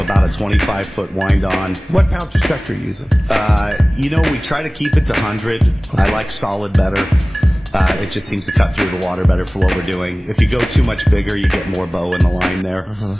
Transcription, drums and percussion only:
0.08 claves medium
0.08 shaker soft
0.16 kick loud
0.38 open hi-hat medium
0.38 shaker medium
0.53 kick medium
0.53 claves medium
0.61 clap loud
0.61 shaker soft
0.83 open hi-hat medium
0.83 shaker medium
1.21 claves medium
1.29 kick loud
1.29 open hi-hat medium
1.29 shaker medium
1.52 clap loud
1.66 shaker soft
1.75 open hi-hat medium
1.75 shaker medium
1.98 kick loud
2.20 open hi-hat medium
2.20 shaker medium
2.35 kick medium
2.35 claves medium
2.43 clap loud
2.43 shaker soft
2.58 open hi-hat soft
2.66 open hi-hat medium
2.66 shaker medium
3.11 kick loud
3.11 open hi-hat medium
3.11 claves soft
3.11 shaker medium
3.34 clap loud
3.49 kick loud
3.49 shaker soft
3.57 open hi-hat medium
3.57 shaker medium
3.71 claves medium
3.80 kick loud
4.03 open hi-hat medium
4.03 shaker medium
4.17 kick medium
4.17 claves medium
4.25 clap loud
4.25 shaker soft
4.48 open hi-hat medium
4.48 shaker medium
4.85 claves medium
4.93 kick loud
4.93 open hi-hat medium
4.93 shaker medium
5.16 clap loud
5.30 shaker soft
5.39 open hi-hat medium
5.39 shaker medium
5.61 kick loud
5.84 open hi-hat medium
5.84 shaker medium
5.98 kick medium
5.98 claves medium
6.07 clap loud
6.07 shaker soft
6.21 open hi-hat soft
6.29 open hi-hat medium
6.29 shaker medium
6.75 kick loud
6.75 open hi-hat medium
6.75 claves soft
6.75 shaker medium
6.97 clap loud
7.12 kick loud
7.12 shaker soft
7.20 open hi-hat medium
7.20 shaker medium
7.35 claves medium
7.35 shaker soft
7.43 kick loud
7.66 open hi-hat medium
7.66 shaker medium
7.80 kick medium
7.80 claves soft
7.88 clap loud
7.88 shaker soft
8.11 open hi-hat medium
8.11 shaker medium
8.48 claves medium
8.57 kick loud
8.57 open hi-hat medium
8.57 shaker medium
8.79 clap loud
8.94 shaker soft
9.02 open hi-hat medium
9.02 shaker medium
9.25 kick loud
9.47 open hi-hat medium
9.47 shaker medium
9.62 kick medium
9.62 claves medium
9.70 clap loud
9.70 shaker soft
9.85 open hi-hat soft
9.93 open hi-hat medium
9.93 shaker medium
10.38 kick loud
10.38 open hi-hat medium
10.38 claves soft
10.38 shaker medium
10.61 clap loud
10.76 kick loud
10.76 shaker soft
10.84 open hi-hat medium
10.84 shaker medium
10.98 claves medium
11.07 kick loud
11.29 open hi-hat medium
11.29 shaker medium
11.44 kick medium
11.44 claves medium
11.52 clap loud
11.52 shaker soft
11.74 open hi-hat medium
11.74 shaker medium
12.12 claves medium
12.20 kick loud
12.20 open hi-hat medium
12.20 shaker medium
12.43 clap loud
12.58 shaker soft

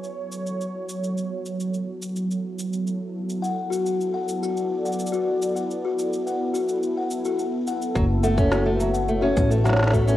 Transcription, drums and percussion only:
0.04 cabasa soft
0.32 cabasa medium
0.47 cabasa soft
0.61 cabasa soft
0.89 cabasa medium
1.04 cabasa soft
1.18 cabasa soft
1.46 cabasa medium
1.60 cabasa soft
1.74 cabasa soft
2.02 cabasa medium
2.16 cabasa soft
2.31 cabasa soft
2.59 cabasa medium
2.73 cabasa soft
2.87 cabasa soft
3.30 cabasa soft
3.44 cabasa soft
3.73 cabasa medium
3.86 cabasa soft
4.01 cabasa soft
4.29 cabasa medium
4.43 cabasa soft
4.57 cabasa soft
4.86 cabasa soft
4.92 cabasa soft
4.99 cabasa soft
5.06 cabasa medium
5.13 cabasa soft
5.42 cabasa medium
5.56 cabasa soft
5.71 cabasa soft
5.99 cabasa medium
6.13 cabasa soft
6.27 cabasa soft
6.55 cabasa medium
6.69 cabasa soft
6.83 cabasa soft
7.11 cabasa medium
7.25 cabasa soft
7.39 cabasa soft
7.67 cabasa medium
7.82 cabasa soft
7.96 kick loud
7.96 cabasa soft
8.24 cabasa medium
8.38 kick loud
8.38 cabasa soft
8.52 snare loud
8.52 cabasa soft
8.80 cabasa medium
8.94 cabasa soft
9.08 cabasa soft
9.37 kick loud
9.37 cabasa medium
9.51 cabasa soft
9.66 snare soft
9.66 cabasa soft
9.69 snare medium
9.73 snare medium
9.76 snare medium
9.79 snare medium
9.83 snare medium
9.87 snare medium
9.90 kick medium
9.90 snare medium
9.90 cabasa medium
10.08 cabasa soft

